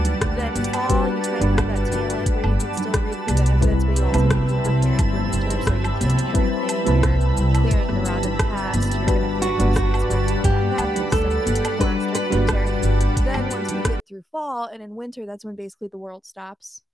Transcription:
Already playing: D2 G3 D4 F#4 B4 D5 F#5 A5 B5
0.05 closed hi-hat, low conga, shaker
0.21 D2, kick, cross-stick, closed hi-hat, shaker
0.39 shaker
0.56 G1, closed hi-hat, high conga, shaker
0.64 closed hi-hat
0.73 closed hi-hat, low woodblock, shaker
0.89 G3 D4 F#4 B4, kick, closed hi-hat, shaker
1.24 closed hi-hat, shaker
1.40 G1 G3 D4 F#4 B4, closed hi-hat, high conga, shaker
1.58 kick, cross-stick, closed hi-hat, low woodblock, shaker
1.76 shaker
1.92 G1, shaker
2.10 closed hi-hat, shaker
2.26 kick, closed hi-hat, shaker
2.43 G1, high conga, low woodblock
2.60 shaker
2.77 closed hi-hat, low conga, shaker
2.94 kick, cross-stick, closed hi-hat, shaker
3.12 shaker
3.27 C2, closed hi-hat, high conga, low woodblock, shaker
3.37 closed hi-hat
3.46 closed hi-hat, shaker
3.61 G3 C4 E4 B4 E5, kick, closed hi-hat, shaker
3.96 closed hi-hat, shaker
4.12 C2 G3 C4 E4 B4, closed hi-hat, high conga, low woodblock, shaker
4.31 kick, cross-stick, closed hi-hat, shaker
4.49 shaker
4.64 C2, shaker
4.82 closed hi-hat, shaker
4.99 G1, kick, closed hi-hat, low woodblock, shaker
5.16 high conga
5.33 G1, shaker
5.50 closed hi-hat, low conga, shaker
5.67 G1, kick, cross-stick, closed hi-hat, shaker
5.84 low woodblock, shaker
6.01 C2, closed hi-hat, high conga, shaker
6.10 closed hi-hat
6.19 closed hi-hat, shaker
6.33 G3 C4 E4 B4, kick, closed hi-hat, shaker
6.69 closed hi-hat, low woodblock, shaker
6.85 C2 G3 C4 E4 B4, closed hi-hat, high conga, shaker
7.03 kick, cross-stick, closed hi-hat, shaker
7.21 shaker
7.37 C2, shaker
7.55 closed hi-hat, low woodblock, shaker
7.71 kick, closed hi-hat, shaker
7.88 G1, cross-stick, high conga
8.05 shaker
8.23 closed hi-hat, low conga, shaker
8.39 kick, cross-stick, closed hi-hat, low woodblock, shaker
8.57 shaker
8.74 G1, closed hi-hat, high conga, shaker
8.83 closed hi-hat
8.91 closed hi-hat, shaker
9.07 G3 D4 F#4 B4 D5 F#5, kick, closed hi-hat, low woodblock, shaker
9.42 F#4, closed hi-hat, shaker
9.58 G1 G3 D4 B4 F#5, closed hi-hat, high conga, shaker
9.76 F#4, kick, cross-stick, closed hi-hat, shaker
9.94 low woodblock, shaker
10.10 G1, shaker
10.28 closed hi-hat, shaker
10.44 G2 G4, kick, closed hi-hat, shaker
10.61 high conga
10.78 D2, low woodblock, shaker
10.95 closed hi-hat, low conga, shaker
11.12 D2 A4, kick, cross-stick, closed hi-hat, shaker
11.30 shaker
11.46 G1, closed hi-hat, high conga, shaker
11.55 closed hi-hat
11.65 closed hi-hat, low woodblock, shaker
11.79 G3 D4 F#4 B4, kick, closed hi-hat, shaker
12.15 B4, closed hi-hat, shaker
12.30 G1 G3 D4 F#4 B4, closed hi-hat, high conga, shaker
12.49 kick, cross-stick, closed hi-hat, low woodblock, shaker
12.67 shaker
12.83 G1, shaker
13.01 closed hi-hat, muted conga, shaker
13.17 kick, closed hi-hat, shaker
13.34 G1, high conga, low woodblock
13.51 shaker
13.69 closed hi-hat, low conga, shaker
13.84 kick, cross-stick, closed hi-hat, muted conga, shaker

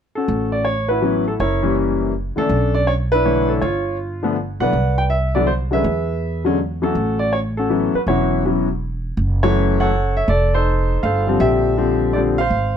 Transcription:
0.15 C#4 F#4 A4
0.28 A1
0.52 D5
0.65 C#5
0.89 E4 F#4 B4
1.02 E3 F#3 B3 C#4
1.28 A4
1.40 F#1 E4 A#4 C#5
1.63 E3 G3 A#3 C#4
2.36 D3 E3 A3 C#4 A4, muted upright bass stroke
2.40 C#4 D4
2.49 B1
2.75 D5
2.87 C#5
3.12 D4 E4 B4
3.25 D3 E3 A3 C#5
3.49 A4
3.62 G1 F4 C#5
4.23 D3 F3 A3 B3
4.60 B1 D3 E3 F#3 B3 B4 D5 F#5
4.73 C2
4.98 G5
5.10 E5
5.35 D3 E3 F#3 B3 D5
5.47 C5
5.71 D3 F#3 G#3 C#4 B4 E5
5.75 G#4
5.84 E2
6.45 D3 F#3 G#3 C#4
6.82 E3 F#3 B3 C#4 F#4 A4
6.86 C#4
6.95 A1
7.19 D5
7.33 C#5
7.57 C#4 F#4 A4
7.69 E3 F#3 B3 C#4
7.94 B4, muted upright bass stroke
8.07 E1 E3 F#3 B3 C#4 E4 F#4 C#5
8.45 E3 F#3 B3 C#4
9.17 F#1
9.43 E3 F#3 A3 C#4 E4 A4 C#5
9.80 A4 C#5 F#5
10.17 E5
10.28 F1 A4 D5
10.54 D#4 A4 C5
11.03 G1 A4 C5 F5
11.27 D3 F3 G3 C4
11.40 A#1 G4 E5
11.77 D3 F3 G3 C4
12.13 D3 F3 G3 C4 D5
12.38 C5 F5
12.50 G#1

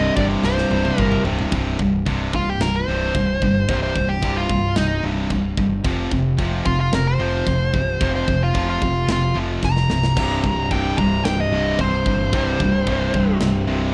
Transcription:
Already playing: C2 G2 C3 D#5
0.16 G1 C2 G2 C3 D5, kick
0.43 C1 C2 G2 C3 C5, snare
0.58 snare
0.71 C1 C2 G2 C3, high tom
0.85 high tom
0.98 G1 C2 G2 C3 A#4, kick, mid tom
1.12 mid tom
1.24 C1 C2 G2 C3, floor tom
1.39 floor tom
1.52 C1 C2 G2 C3, kick, china
1.79 C1 C2 G2, kick
2.06 C1 C2 G2 C3, kick, china
2.33 C1 C2 G2 F4, kick
2.50 G4
2.60 C1 C2 G2 A#4, snare, china
2.76 C5
2.88 C1 C2 G2 C3
3.15 C1 C2 G2, kick, china
3.42 G1 C2 G2, kick
3.68 C1 C2 G2 C3, kick, china
3.83 C5
3.96 C1 C2 G2, kick
4.09 G4
4.22 C1 C2 G2 C3, kick, china
4.37 F4
4.49 C1 C2 G2, kick
4.76 C1 C2 G2 D#4, snare, china
5.03 C1 C2 G2 C3
5.30 C1 C2 G2, kick, china
5.57 G1 C2 G2, kick
5.84 F1 F2 C3 F3, kick, china
6.11 F1 F2 C3, kick
6.38 F1 F2 C3 F3, kick, china
6.66 F1 F2 C3 F4, kick
6.80 F4
6.93 F1 F2 C3 A#4, snare, china
7.07 C5
7.19 F1 F2 C3 F3
7.47 F1 F2 C3, kick, china
7.73 C1 F2 C3, kick
8.01 F1 F2 C3 F3, kick, china
8.16 C5
8.28 F1 F2 C3, kick
8.44 F4
8.54 F1 F2 C3 F3, kick, china
8.69 F4
8.81 F1 F2 C3, kick
9.08 F1 F2 C3 F4, snare, china
9.35 F1 F2 C3 F3
9.62 F1 F2 C3 A#5, kick, snare
9.76 snare
9.90 C1 F2 C3, snare
10.03 snare
10.17 C1 C2 G2 C3, kick, china, crash
10.43 C1 C2 G2, kick
10.70 C1 C2 G2 C3 G5, kick, china
10.98 C1 C2 G2 C3 A#5, kick
11.25 C1 C2 G2 G5, snare, china
11.40 D#5
11.52 C1 C2 G2 C3
11.79 C1 C2 G2 C3 C5, kick, china
12.06 G1 C2 G2, kick
12.33 C1 C2 G2 C3, kick, china
12.60 C1 C2 G2, kick
12.87 C1 C2 G2 C3, kick, china
13.14 C1 C2 G2 C3, kick
13.40 C1 C2 G2, snare, china
13.67 C1 C2 G2 C3

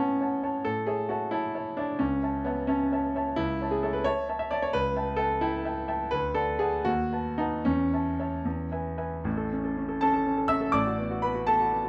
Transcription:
Already playing: A2 B3 C#4 C#5 F#5 A5
0.21 C#5 F#5 A5
0.43 C#5 F#5 A5
0.65 A2 A4
0.86 G#4 C#5 E5 A5
1.09 F#4 C#5 E5 A5
1.31 E4 C#5 E5 A5
1.55 C#5 E5 A5
1.77 D4 C#5 E5 A5
1.99 C#2 C#4
2.23 C#5 E5 A5
2.44 B3 C#5 E5 A5
2.67 C#4 C#5 E5 A5
2.92 C#5 E5 A5
3.15 C#5 E5 A5
3.36 C#2 E4
3.61 C#5 E5 A5
3.71 G#4
3.83 A4 C#5 E5 A5
3.93 B4
4.04 C#5 E5 A5
4.29 C#5 E5 A5
4.39 E5
4.51 C#5 D5 E5 A5
4.62 C#5
4.73 C#2 B4
4.96 E5 G5 A5
5.17 A4 E5 G5 A5
5.41 E4 E5 G5 A5
5.65 E5 G5 A5
5.88 E5 G5 A5
6.11 D2 B4
6.34 A4 D5 F#5 A5
6.59 G#4 D5 F#5 A5
6.85 D#2 F#4
7.12 B4 F#5 A5
7.38 D#4 B4 F#5 A5
7.65 E2 C#4
7.93 C#5 E5 A5
8.19 C#5 E5 A5
8.45 E2
8.72 B4 E5 G#5
8.97 B4 E5 G#5
9.24 A1 A2
9.37 A4
9.53 C#4
9.65 A4
9.77 C#4
9.89 A4
10.01 C#4 A4 A5
10.14 A4
10.26 C#4
10.37 A4
10.48 C#4 E5 E6
10.61 A4
10.72 A1 A2 D5 D6
10.87 F#4
10.98 B3
11.11 F#4
11.22 B3 B4 B5
11.35 F#4
11.47 B3 A4 A5
11.60 F#4
11.72 B3
11.84 F#4

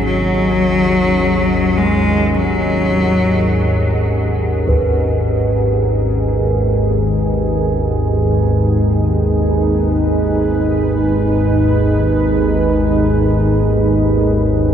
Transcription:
Already playing: G#1 D#2 C#4 G#4 D#5 F#5
0.05 F#3
1.77 G#3
2.34 F#3
4.64 G#3 B4, taiko
6.05 D#4
8.06 B4
13.84 C#4

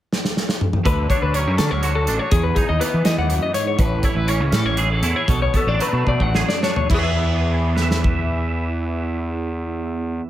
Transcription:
0.13 snare
0.25 snare
0.37 snare
0.49 snare
0.61 mid tom
0.73 mid tom
0.85 D2 D3 B4, kick, closed hi-hat
1.10 D4 C#5, kick, closed hi-hat
1.22 D2 B4
1.34 F#3 C#4 C#5, closed hi-hat
1.47 F#2
1.58 D3 A4, snare, closed hi-hat
1.71 D2 C#5
1.83 D3 F#4, closed hi-hat
1.95 A4
2.07 A1 D4, closed hi-hat
2.19 C#5
2.31 E2 G#4, kick, closed hi-hat
2.43 B4
2.55 D#4 G#4, kick, closed hi-hat
2.69 D#2 D#5
2.79 E3 B3 B4, closed hi-hat
2.94 E3
3.04 E2 E3 D#5, snare, closed hi-hat
3.18 D#2 F#5
3.28 F#2, closed hi-hat
3.42 D#5
3.53 G#2 C#5, closed hi-hat
3.67 C#5
3.78 A1 A2 B4, kick, closed hi-hat
4.03 E4 C#5, kick, closed hi-hat
4.15 A1 B4
4.27 E3 C#4 C#5, closed hi-hat
4.40 C#2
4.52 A2 A4, snare, closed hi-hat
4.65 A1 C#5
4.77 E3 G#4, closed hi-hat
4.90 A4
5.02 E2 E4, closed hi-hat
5.16 C#5
5.27 B1 B2 A4, kick, closed hi-hat
5.42 C#5
5.54 B3 A4, kick, closed hi-hat
5.67 A1 D4 D5
5.80 F#3 A3 B4, closed hi-hat
5.93 B2
6.07 B2 D5, kick
6.20 A1 F#5, kick
6.34 F#2 G#4, snare
6.48 D5, snare
6.62 D4 C#5, snare
6.76 C#5, floor tom
6.90 E2 E3 E4, kick, crash
6.94 B3 G#4
6.98 G#4 B4
7.03 E5
7.76 B4, snare
7.82 E5
7.91 snare
8.04 kick

